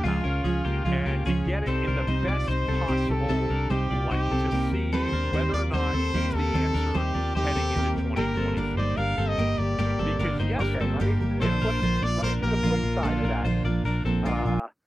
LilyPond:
<<
  \new Staff \with { instrumentName = "Trumpet" } { \time 4/4 \key c \dorian \tempo 4 = 148 f'2.~ f'8 r8 | c''4. d''8 c''4. a'8~ | a'4 g'4 g'4. r8 | c''4. d''8 c''4. a'8~ |
a'4 g'4 g'4. r8 | bes'4 r8 d''8 f''8. ees''8. d''8~ | d''4. r2 r8 | c''4. d''8 c''8 bes'4. |
f'4 r2. | }
  \new Staff \with { instrumentName = "Clean electric guitar" } { \time 4/4 \key c \dorian <aes f'>8 <des' bes'>8 <des' aes'>8 <bes g'>8 <aes f'>8 <bes g'>8 <des' aes'>4 | <c' a'>8 <d' bes'>8 <ees' c''>8 <f' d''>8 <ees' c''>8 <c' a'>8 <c' g'>4 | <c' a'>8 <d' bes'>8 <ees' c''>8 <f' d''>8 <ees' c''>8 <c' a'>8 <bes g'>4 | <c' a'>8 <d' bes'>8 <ees' c''>8 <f' d''>8 <ees' c''>8 <c' a'>8 <bes g'>4 |
<c' a'>8 <d' bes'>8 <ees' c''>8 <f' d''>8 <ees' c''>8 <c' a'>8 <bes g'>4 | <bes g'>8 <c' a'>8 <d' bes'>8 <ees' c''>8 <d' bes'>8 <c' a'>8 <bes g'>4 | <bes g'>8 <c' a'>8 <d' bes'>8 <ees' c''>8 <d' bes'>8 <c' a'>8 <bes g'>4 | <d' a'>8 <d' bes'>8 <f' c''>8 <f' d''>8 <d' bes'>8 <bes g'>8 <bes f'>4 |
<d' a'>8 <d' bes'>8 <f' c''>8 <f' d''>8 <d' bes'>8 <c' a'>8 <bes f'>4 | }
  \new Staff \with { instrumentName = "Steel-string acoustic guitar" } { \time 4/4 \key c \dorian <des f des' f' aes'>8 <des' f' aes'>8 <des f des' f' aes'>8 <des' f' aes'>8 <f des' f' aes'>8 <des' f' aes'>8 <des f des' f' aes'>8 <des' f' aes'>8 | <c g c' ees' g'>8 <c' ees' g'>8 <c g c' ees' g'>8 <c' ees' g'>8 <g c' ees' g'>8 <c' ees' g'>8 <c g c' ees' g'>8 <c' ees' g'>8 | <c g c' ees' g'>8 <c' ees' g'>8 <c g c' ees' g'>8 <c' ees' g'>8 <g c' ees' g'>8 <c' ees' g'>8 <c g c' ees' g'>8 <c' g' bes'>8 | <ees g c' g' bes'>8 bes'8 <ees g c' g' bes'>8 <c' g' bes'>8 <g c' g' bes'>8 <c' g' bes'>8 <ees g c' g' bes'>8 <c' g' bes'>8 |
<ees g c' g' bes'>8 <c' g' bes'>8 <ees g c' g' bes'>8 <c' g' bes'>8 <g c' g' bes'>8 <c' g' bes'>8 <ees g c' g' bes'>8 <c' g' bes'>8 | <g, d g bes g' bes'>8 <g bes g' bes'>8 <g, d g bes g' bes'>8 <g bes g' bes'>8 <g bes g' bes'>8 <g bes g' bes'>8 <g, d g bes g' bes'>8 <g bes g' bes'>8 | <g, d g bes g' bes'>8 <g bes g' bes'>8 <g, d g bes g' bes'>8 <g bes g' bes'>8 <g bes g' bes'>8 <g bes g' bes'>8 <g, d g bes g' bes'>8 <g bes g' bes'>8 | <bes, d f bes d' bes'>8 <f bes d' bes'>8 <bes, d f bes d' bes'>8 <f bes d' bes'>8 <f bes d' bes'>8 <f bes d' bes'>8 <bes, d f bes d' bes'>8 <f bes d' bes'>8 |
<bes, d f bes d' bes'>8 <f bes d' bes'>8 <bes, d f bes d' bes'>8 <f bes d' bes'>8 <f bes d' bes'>8 <f bes d' bes'>8 <bes, d f bes d' bes'>8 <f bes d' bes'>8 | }
  \new Staff \with { instrumentName = "Fingered electric bass" } { \clef bass \time 4/4 \key c \dorian des,8 des,8 des,8 des,8 des,8 des,8 des,8 des,8 | c,8 c,8 c,8 c,8 c,8 c,8 c,8 c,8 | c,8 c,8 c,8 c,8 c,8 c,8 c,8 ees,8~ | ees,8 ees,8 ees,8 ees,8 ees,8 ees,8 ees,8 ees,8 |
ees,8 ees,8 ees,8 ees,8 ees,8 ees,8 ees,8 ees,8 | g,,8 g,,8 g,,8 g,,8 g,,8 g,,8 g,,8 g,,8 | g,,8 g,,8 g,,8 g,,8 g,,8 g,,8 g,,8 g,,8 | bes,,8 bes,,8 bes,,8 bes,,8 bes,,8 bes,,8 bes,,8 bes,,8 |
bes,,8 bes,,8 bes,,8 bes,,8 bes,,8 bes,,8 bes,,8 bes,,8 | }
>>